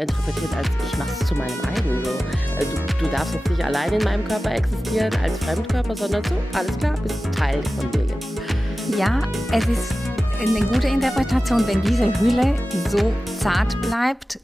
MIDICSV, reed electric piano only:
0, 0, Header, 1, 2, 480
1, 0, Start_track
1, 0, Key_signature, 5, "minor"
1, 0, Tempo, 560748
1, 76, Time_signature, 4, 2, 24, 8
1, 11943, End_track
2, 0, Start_track
2, 0, Title_t, "Reed electric piano"
2, 0, Program_c, 0, 4
2, 309, Note_on_c, 0, 54, 80
2, 313, Note_on_c, 0, 59, 71
2, 316, Note_on_c, 0, 63, 74
2, 319, Note_on_c, 0, 68, 90
2, 649, Note_off_c, 0, 54, 0
2, 651, Note_off_c, 0, 59, 0
2, 653, Note_off_c, 0, 63, 0
2, 654, Note_off_c, 0, 68, 0
2, 677, Note_on_c, 0, 54, 100
2, 680, Note_on_c, 0, 59, 92
2, 682, Note_on_c, 0, 63, 96
2, 684, Note_on_c, 0, 66, 108
2, 740, Note_off_c, 0, 54, 0
2, 742, Note_off_c, 0, 59, 0
2, 742, Note_off_c, 0, 63, 0
2, 744, Note_off_c, 0, 66, 0
2, 1161, Note_on_c, 0, 54, 77
2, 1163, Note_on_c, 0, 59, 73
2, 1167, Note_on_c, 0, 63, 74
2, 1170, Note_on_c, 0, 68, 90
2, 1488, Note_off_c, 0, 54, 0
2, 1489, Note_off_c, 0, 59, 0
2, 1491, Note_off_c, 0, 63, 0
2, 1492, Note_off_c, 0, 68, 0
2, 1513, Note_on_c, 0, 54, 94
2, 1516, Note_on_c, 0, 59, 83
2, 1519, Note_on_c, 0, 63, 85
2, 1523, Note_on_c, 0, 68, 103
2, 1851, Note_off_c, 0, 54, 0
2, 1852, Note_off_c, 0, 59, 0
2, 1854, Note_off_c, 0, 63, 0
2, 1856, Note_off_c, 0, 68, 0
2, 1883, Note_on_c, 0, 54, 80
2, 1884, Note_on_c, 0, 61, 76
2, 1888, Note_on_c, 0, 64, 73
2, 1890, Note_on_c, 0, 70, 85
2, 2209, Note_off_c, 0, 54, 0
2, 2210, Note_off_c, 0, 61, 0
2, 2212, Note_off_c, 0, 64, 0
2, 2213, Note_off_c, 0, 70, 0
2, 2233, Note_on_c, 0, 54, 74
2, 2237, Note_on_c, 0, 61, 73
2, 2240, Note_on_c, 0, 64, 68
2, 2243, Note_on_c, 0, 70, 88
2, 2571, Note_off_c, 0, 54, 0
2, 2573, Note_off_c, 0, 61, 0
2, 2574, Note_off_c, 0, 64, 0
2, 2576, Note_off_c, 0, 70, 0
2, 2597, Note_on_c, 0, 54, 96
2, 2600, Note_on_c, 0, 61, 91
2, 2602, Note_on_c, 0, 64, 95
2, 2606, Note_on_c, 0, 68, 112
2, 2660, Note_off_c, 0, 54, 0
2, 2661, Note_off_c, 0, 61, 0
2, 2662, Note_off_c, 0, 64, 0
2, 2664, Note_off_c, 0, 68, 0
2, 3076, Note_on_c, 0, 54, 80
2, 3080, Note_on_c, 0, 61, 69
2, 3081, Note_on_c, 0, 64, 72
2, 3086, Note_on_c, 0, 70, 93
2, 3405, Note_off_c, 0, 54, 0
2, 3408, Note_off_c, 0, 61, 0
2, 3408, Note_off_c, 0, 64, 0
2, 3410, Note_off_c, 0, 70, 0
2, 3431, Note_on_c, 0, 54, 92
2, 3434, Note_on_c, 0, 61, 86
2, 3437, Note_on_c, 0, 64, 89
2, 3439, Note_on_c, 0, 70, 104
2, 3770, Note_off_c, 0, 54, 0
2, 3771, Note_off_c, 0, 61, 0
2, 3773, Note_off_c, 0, 64, 0
2, 3774, Note_off_c, 0, 70, 0
2, 3801, Note_on_c, 0, 54, 75
2, 3802, Note_on_c, 0, 59, 74
2, 3806, Note_on_c, 0, 63, 72
2, 3811, Note_on_c, 0, 70, 83
2, 4128, Note_off_c, 0, 54, 0
2, 4129, Note_off_c, 0, 59, 0
2, 4131, Note_off_c, 0, 63, 0
2, 4133, Note_off_c, 0, 70, 0
2, 4154, Note_on_c, 0, 54, 76
2, 4158, Note_on_c, 0, 59, 72
2, 4159, Note_on_c, 0, 63, 70
2, 4163, Note_on_c, 0, 70, 86
2, 4491, Note_off_c, 0, 54, 0
2, 4493, Note_off_c, 0, 59, 0
2, 4494, Note_off_c, 0, 63, 0
2, 4496, Note_off_c, 0, 70, 0
2, 4515, Note_on_c, 0, 54, 101
2, 4520, Note_on_c, 0, 59, 87
2, 4520, Note_on_c, 0, 63, 92
2, 4525, Note_on_c, 0, 68, 113
2, 4579, Note_off_c, 0, 54, 0
2, 4581, Note_off_c, 0, 59, 0
2, 4582, Note_off_c, 0, 63, 0
2, 4584, Note_off_c, 0, 68, 0
2, 4996, Note_on_c, 0, 54, 83
2, 5000, Note_on_c, 0, 59, 71
2, 5002, Note_on_c, 0, 63, 74
2, 5004, Note_on_c, 0, 70, 88
2, 5325, Note_off_c, 0, 54, 0
2, 5327, Note_off_c, 0, 59, 0
2, 5329, Note_off_c, 0, 63, 0
2, 5330, Note_off_c, 0, 70, 0
2, 5349, Note_on_c, 0, 54, 93
2, 5351, Note_on_c, 0, 59, 85
2, 5356, Note_on_c, 0, 63, 84
2, 5358, Note_on_c, 0, 70, 105
2, 5689, Note_off_c, 0, 54, 0
2, 5690, Note_off_c, 0, 59, 0
2, 5692, Note_off_c, 0, 63, 0
2, 5693, Note_off_c, 0, 70, 0
2, 5717, Note_on_c, 0, 52, 82
2, 5720, Note_on_c, 0, 57, 75
2, 5721, Note_on_c, 0, 61, 73
2, 5724, Note_on_c, 0, 68, 83
2, 6046, Note_off_c, 0, 52, 0
2, 6048, Note_off_c, 0, 57, 0
2, 6048, Note_off_c, 0, 61, 0
2, 6049, Note_off_c, 0, 68, 0
2, 6071, Note_on_c, 0, 52, 76
2, 6073, Note_on_c, 0, 57, 74
2, 6078, Note_on_c, 0, 61, 69
2, 6079, Note_on_c, 0, 68, 84
2, 6410, Note_off_c, 0, 52, 0
2, 6411, Note_off_c, 0, 57, 0
2, 6413, Note_off_c, 0, 61, 0
2, 6414, Note_off_c, 0, 68, 0
2, 6440, Note_on_c, 0, 52, 103
2, 6443, Note_on_c, 0, 57, 92
2, 6445, Note_on_c, 0, 61, 88
2, 6449, Note_on_c, 0, 66, 114
2, 6501, Note_off_c, 0, 52, 0
2, 6503, Note_off_c, 0, 57, 0
2, 6504, Note_off_c, 0, 61, 0
2, 6506, Note_off_c, 0, 66, 0
2, 6919, Note_on_c, 0, 52, 78
2, 6923, Note_on_c, 0, 57, 73
2, 6926, Note_on_c, 0, 61, 72
2, 6928, Note_on_c, 0, 68, 89
2, 7247, Note_off_c, 0, 52, 0
2, 7249, Note_off_c, 0, 57, 0
2, 7250, Note_off_c, 0, 61, 0
2, 7251, Note_off_c, 0, 68, 0
2, 7272, Note_on_c, 0, 52, 92
2, 7276, Note_on_c, 0, 57, 83
2, 7279, Note_on_c, 0, 61, 84
2, 7282, Note_on_c, 0, 68, 102
2, 7610, Note_off_c, 0, 52, 0
2, 7612, Note_off_c, 0, 57, 0
2, 7614, Note_off_c, 0, 61, 0
2, 7615, Note_off_c, 0, 68, 0
2, 7640, Note_on_c, 0, 54, 81
2, 7643, Note_on_c, 0, 59, 72
2, 7647, Note_on_c, 0, 63, 69
2, 7647, Note_on_c, 0, 68, 85
2, 7968, Note_off_c, 0, 54, 0
2, 7969, Note_off_c, 0, 59, 0
2, 7971, Note_off_c, 0, 63, 0
2, 7971, Note_off_c, 0, 68, 0
2, 7993, Note_on_c, 0, 54, 75
2, 7996, Note_on_c, 0, 59, 71
2, 7999, Note_on_c, 0, 63, 71
2, 8002, Note_on_c, 0, 68, 81
2, 8331, Note_off_c, 0, 54, 0
2, 8332, Note_off_c, 0, 59, 0
2, 8334, Note_off_c, 0, 63, 0
2, 8335, Note_off_c, 0, 68, 0
2, 8358, Note_on_c, 0, 54, 98
2, 8360, Note_on_c, 0, 59, 92
2, 8364, Note_on_c, 0, 63, 93
2, 8367, Note_on_c, 0, 66, 112
2, 8421, Note_off_c, 0, 54, 0
2, 8422, Note_off_c, 0, 59, 0
2, 8423, Note_off_c, 0, 63, 0
2, 8425, Note_off_c, 0, 66, 0
2, 8840, Note_on_c, 0, 54, 84
2, 8841, Note_on_c, 0, 59, 68
2, 8844, Note_on_c, 0, 63, 70
2, 8848, Note_on_c, 0, 68, 88
2, 9167, Note_off_c, 0, 54, 0
2, 9168, Note_off_c, 0, 59, 0
2, 9169, Note_off_c, 0, 63, 0
2, 9171, Note_off_c, 0, 68, 0
2, 9193, Note_on_c, 0, 54, 89
2, 9195, Note_on_c, 0, 59, 83
2, 9198, Note_on_c, 0, 63, 86
2, 9201, Note_on_c, 0, 68, 104
2, 9531, Note_off_c, 0, 54, 0
2, 9532, Note_off_c, 0, 59, 0
2, 9533, Note_off_c, 0, 63, 0
2, 9535, Note_off_c, 0, 68, 0
2, 9557, Note_on_c, 0, 54, 76
2, 9561, Note_on_c, 0, 61, 71
2, 9562, Note_on_c, 0, 64, 73
2, 9565, Note_on_c, 0, 70, 86
2, 9886, Note_off_c, 0, 54, 0
2, 9888, Note_off_c, 0, 61, 0
2, 9889, Note_off_c, 0, 64, 0
2, 9890, Note_off_c, 0, 70, 0
2, 9912, Note_on_c, 0, 54, 79
2, 9913, Note_on_c, 0, 61, 68
2, 9916, Note_on_c, 0, 64, 72
2, 9921, Note_on_c, 0, 70, 88
2, 10251, Note_off_c, 0, 54, 0
2, 10251, Note_off_c, 0, 61, 0
2, 10252, Note_off_c, 0, 64, 0
2, 10255, Note_off_c, 0, 70, 0
2, 10279, Note_on_c, 0, 54, 97
2, 10283, Note_on_c, 0, 61, 94
2, 10286, Note_on_c, 0, 64, 92
2, 10290, Note_on_c, 0, 68, 112
2, 10341, Note_off_c, 0, 54, 0
2, 10343, Note_off_c, 0, 61, 0
2, 10344, Note_off_c, 0, 64, 0
2, 10346, Note_off_c, 0, 68, 0
2, 10759, Note_on_c, 0, 54, 80
2, 10762, Note_on_c, 0, 61, 69
2, 10764, Note_on_c, 0, 64, 74
2, 10768, Note_on_c, 0, 70, 91
2, 11087, Note_off_c, 0, 54, 0
2, 11088, Note_off_c, 0, 61, 0
2, 11089, Note_off_c, 0, 64, 0
2, 11091, Note_off_c, 0, 70, 0
2, 11114, Note_on_c, 0, 54, 94
2, 11116, Note_on_c, 0, 61, 86
2, 11119, Note_on_c, 0, 64, 90
2, 11121, Note_on_c, 0, 70, 105
2, 11451, Note_off_c, 0, 54, 0
2, 11452, Note_off_c, 0, 61, 0
2, 11454, Note_off_c, 0, 64, 0
2, 11455, Note_off_c, 0, 70, 0
2, 11478, Note_on_c, 0, 54, 78
2, 11483, Note_on_c, 0, 59, 72
2, 11484, Note_on_c, 0, 63, 75
2, 11489, Note_on_c, 0, 70, 86
2, 11807, Note_off_c, 0, 54, 0
2, 11809, Note_off_c, 0, 59, 0
2, 11810, Note_off_c, 0, 63, 0
2, 11812, Note_off_c, 0, 70, 0
2, 11831, Note_on_c, 0, 54, 77
2, 11834, Note_on_c, 0, 59, 71
2, 11839, Note_on_c, 0, 63, 71
2, 11841, Note_on_c, 0, 70, 82
2, 11943, Note_off_c, 0, 54, 0
2, 11943, Note_off_c, 0, 59, 0
2, 11943, Note_off_c, 0, 63, 0
2, 11943, Note_off_c, 0, 70, 0
2, 11943, End_track
0, 0, End_of_file